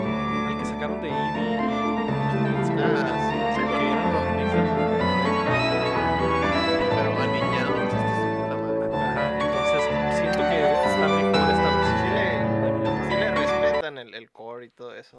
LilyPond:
<<
  \new Staff \with { instrumentName = "Violin" } { \time 2/4 \key d \major \tempo 4 = 122 d'''4. r8 | \key d \minor a''8 bes''8 c'''16 d'''8 bes''16 | a''8. g''16 f''16 e''16 f''16 a''16 | a''8 bes''8 c'''16 d'''8 bes''16 |
a''8. g''16 f''16 e''16 f''16 a''16 | \key d \major b''8 cis'''8 ees'''16 e'''8 cis'''16 | b''8 cis'''8 d'''16 e'''8 b''16 | a''8 b''8 cis'''16 b''8 g''16 |
a''4 r4 | a''8 b''8 cis'''16 d'''8 b''16 | a''8. g''16 fis''16 e''16 fis''16 a''16 | b''8 d'''8 e'''8 b''8 |
a''4 r4 | a''8 b''8 cis'''16 d'''8 b''16 | }
  \new Staff \with { instrumentName = "Grand piano" } { \time 2/4 \key d \major d,8 <a d' fis'>8 <a d' fis'>8 <a d' fis'>8 | \key d \minor d,8 <a d' f'>8 <a d' f'>8 <a d' f'>8 | cis,8 <a e' g'>8 <a e' g'>8 <a e' g'>8 | d,8 <a d' f'>8 <a d' f'>8 <a d' f'>8 |
f,8 <a d' a'>8 <a d' a'>8 <a d' a'>8 | \key d \major fis,8 <a d' a'>8 b,,8 <b fis' a'>8 | e,8 <b e' g'>8 g,8 <b e' b'>8 | a,,8 <cis' e' a'>8 b,,8 <b d' g'>8 |
a,,8 <cis' e' a'>8 <cis' e' a'>8 <cis' e' a'>8 | d,16 fis'16 d''16 fis'16 d'16 fis'16 d''16 a'16 | d,16 fis'16 d''16 fis'16 d'16 fis'16 d''16 c''16 | g,16 g'16 b'16 g'16 e,16 g'16 b'16 g'16 |
a,16 fis'16 d''16 fis'16 a,16 e'16 cis''16 e'16 | d,16 fis'16 d''16 fis'16 d'16 fis'16 d''16 a'16 | }
  \new Staff \with { instrumentName = "Cello" } { \time 2/4 \key d \major fis4 b8 a8 | \key d \minor a8 bes8 c'16 d'8 bes16 | a8. g16 f16 e16 f16 a16 | a8 bes8 c'16 d'8 bes16 |
a8. g16 f16 e16 f16 a16 | \key d \major b8 cis'8 ees'16 e'8 cis'16 | b8 cis'8 d'16 e'8 b16 | a8 b8 cis'16 b8 g16 |
a4 r4 | fis2~ | fis2 | g2 |
fis4 cis8 r8 | fis2 | }
>>